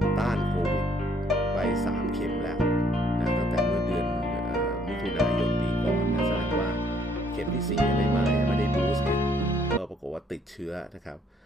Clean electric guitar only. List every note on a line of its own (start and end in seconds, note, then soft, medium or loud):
0.03 2.57 G2 medium
0.03 0.67 D4 soft
0.36 1.32 F4 medium
0.67 1.63 D4 soft
0.99 2.57 G3 medium
1.32 2.93 F4 medium
1.63 2.61 D4 medium
1.95 2.56 D3 medium
2.27 4.87 A#3 medium
2.60 4.56 A#2 medium
2.60 3.25 D4 medium
2.93 3.90 F4 medium
3.26 4.21 D4 medium
3.58 5.17 F3 medium
3.91 5.18 F4 medium
4.22 5.17 D4 medium
4.54 5.16 F2 medium
4.88 5.05 G3 medium
5.05 5.21 A#3 soft
5.21 5.80 A#2 medium
5.21 5.38 D#4 medium
5.38 6.18 F4 medium
5.87 6.45 F3 medium
5.87 7.77 D4 medium
6.19 6.36 D#4 medium
6.36 7.80 F4 medium
6.52 7.10 F2 medium
7.16 7.74 F3 medium
7.81 8.38 C#3 medium
7.81 8.46 F3 medium
7.81 9.78 C#4 medium
7.81 8.47 F4 medium
8.47 9.03 F3 medium
8.47 8.78 F4 medium
8.78 9.78 F4 medium
9.09 9.66 G#2 medium
9.72 9.78 F3 medium